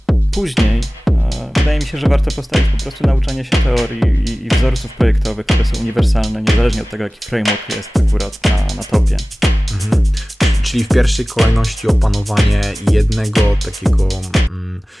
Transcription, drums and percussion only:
0.09 kick
0.33 open hi-hat
0.58 kick, clap
0.83 open hi-hat
1.07 kick
1.32 open hi-hat
1.56 kick, clap
1.81 open hi-hat
2.05 kick
2.30 open hi-hat
2.55 kick, clap
2.79 open hi-hat
3.04 kick
3.28 open hi-hat
3.53 kick, clap
3.78 clap, open hi-hat
4.02 kick
4.27 open hi-hat
4.51 kick, clap
4.76 open hi-hat
5.01 kick
5.25 open hi-hat
5.50 kick, clap
5.74 open hi-hat
5.99 kick
6.24 open hi-hat
6.48 kick, clap
6.73 open hi-hat
7.22 open hi-hat
7.47 clap
7.71 clap, open hi-hat
7.96 kick, shaker
8.08 shaker
8.20 open hi-hat
8.33 shaker
8.45 kick, clap, shaker
8.57 shaker
8.69 open hi-hat
8.82 shaker
8.94 kick, shaker
9.06 shaker
9.19 open hi-hat
9.31 shaker
9.43 kick, clap, shaker
9.68 open hi-hat
9.80 shaker
9.92 kick, shaker
10.05 shaker
10.17 open hi-hat
10.29 shaker
10.42 kick, clap, shaker
10.54 shaker
10.66 open hi-hat
10.78 shaker
10.91 kick, shaker
11.03 shaker
11.15 open hi-hat
11.28 shaker
11.40 kick, clap, shaker
11.64 open hi-hat
11.77 shaker
11.89 kick, shaker
12.01 shaker
12.14 open hi-hat
12.26 shaker
12.38 kick, clap, shaker
12.51 shaker
12.63 open hi-hat
12.75 shaker
12.87 kick, shaker
13.00 shaker
13.12 open hi-hat
13.24 shaker
13.37 kick, clap, shaker
13.61 open hi-hat
13.74 shaker
13.86 kick, shaker
13.98 shaker
14.10 open hi-hat
14.23 shaker
14.35 kick, clap, shaker

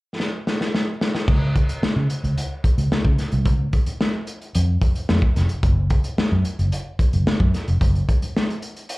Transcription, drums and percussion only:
0.20 snare
0.47 snare
0.61 snare
0.75 snare
1.01 snare
1.15 snare
1.28 kick, crash
1.56 kick, closed hi-hat
1.69 closed hi-hat
1.83 snare
2.10 closed hi-hat
2.24 closed hi-hat
2.38 closed hi-hat
2.64 kick, closed hi-hat
2.78 closed hi-hat
2.92 snare
3.05 kick
3.18 snare, closed hi-hat
3.32 closed hi-hat
3.45 kick, closed hi-hat
3.73 kick, closed hi-hat
3.86 closed hi-hat
4.01 snare
4.27 closed hi-hat
4.42 closed hi-hat
4.55 closed hi-hat
4.82 kick, closed hi-hat
4.95 closed hi-hat
5.09 snare
5.22 kick
5.36 snare, closed hi-hat
5.49 closed hi-hat
5.63 kick, closed hi-hat
5.90 kick, closed hi-hat
6.04 closed hi-hat
6.18 snare
6.45 closed hi-hat
6.59 closed hi-hat
6.72 closed hi-hat
6.99 kick, closed hi-hat
7.13 closed hi-hat
7.27 snare
7.40 kick
7.54 snare, closed hi-hat
7.68 closed hi-hat
7.81 kick, closed hi-hat
7.95 closed hi-hat
8.09 kick, closed hi-hat
8.22 closed hi-hat
8.37 snare
8.50 closed hi-hat
8.62 closed hi-hat
8.76 closed hi-hat
8.89 closed hi-hat

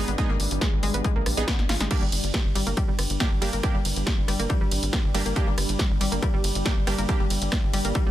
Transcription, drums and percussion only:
0.08 closed hi-hat
0.18 kick, closed hi-hat
0.40 open hi-hat
0.51 closed hi-hat
0.61 kick, cross-stick, snare, closed hi-hat
0.83 open hi-hat
0.94 closed hi-hat
1.04 kick, closed hi-hat
1.26 cross-stick, open hi-hat
1.37 closed hi-hat
1.48 kick, snare, closed hi-hat
1.59 snare
1.69 snare, open hi-hat
1.80 snare, closed hi-hat
1.91 kick, closed hi-hat, ride, crash
2.12 open hi-hat, ride
2.24 closed hi-hat
2.34 kick, cross-stick, snare, closed hi-hat, ride
2.55 open hi-hat, ride
2.67 closed hi-hat
2.77 kick, closed hi-hat, ride
2.99 cross-stick, open hi-hat, ride
3.10 closed hi-hat
3.20 kick, snare, closed hi-hat, ride
3.42 open hi-hat, ride
3.53 closed hi-hat
3.63 kick, cross-stick, closed hi-hat, ride
3.85 open hi-hat, ride
3.96 closed hi-hat
4.07 kick, snare, closed hi-hat, ride
4.28 cross-stick, open hi-hat, ride
4.40 closed hi-hat
4.50 kick, closed hi-hat, ride
4.71 open hi-hat, ride
4.83 closed hi-hat
4.93 kick, cross-stick, snare, closed hi-hat, ride
5.15 open hi-hat, ride
5.26 closed hi-hat
5.36 kick, closed hi-hat, ride
5.58 cross-stick, open hi-hat, ride
5.69 closed hi-hat
5.79 kick, snare, closed hi-hat, ride
6.01 open hi-hat, ride
6.12 closed hi-hat
6.22 kick, cross-stick, closed hi-hat, ride
6.44 open hi-hat, ride
6.55 closed hi-hat
6.66 kick, snare, closed hi-hat, ride
6.87 cross-stick, open hi-hat, ride
6.99 closed hi-hat
7.09 kick, closed hi-hat, ride
7.30 open hi-hat, ride
7.42 closed hi-hat
7.52 kick, cross-stick, snare, closed hi-hat, ride
7.73 open hi-hat, ride
7.85 closed hi-hat
7.95 kick, closed hi-hat, ride

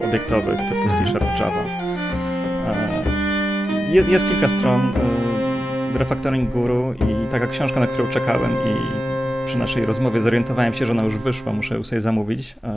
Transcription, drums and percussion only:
0.28 frame drum
0.59 frame drum
0.90 frame drum
1.21 frame drum
2.13 frame drum
2.44 frame drum
2.74 frame drum
3.06 frame drum
3.99 frame drum
4.30 frame drum
4.63 frame drum
4.96 frame drum
5.97 frame drum
6.30 frame drum
6.66 frame drum
7.01 frame drum

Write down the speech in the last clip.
obiektowych, typu mhm. C Sharp Java. E, jest, jest, kilka stron y, Refactoring Guru i taka książka, na którą czekałem i przy naszej rozmowie zorientowałem się, że ona już wyszła, muszę ją sobie zamówić,